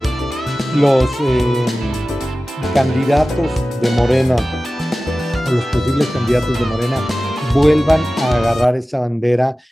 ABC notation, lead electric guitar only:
X:1
M:4/4
L:1/16
Q:"Swing 16ths" 1/4=111
K:C
V:1 name="Lead electric guitar"
d2 e4- e c B4 z4 | z12 ^f2 _a2 | g2 a4- a f e4 d2 e2 | d4 c2 _d6 _e4 |]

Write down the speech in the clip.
los eh, candidatos de Morena o los posibles candidatos de Morena vuelvan a agarrar esa bandera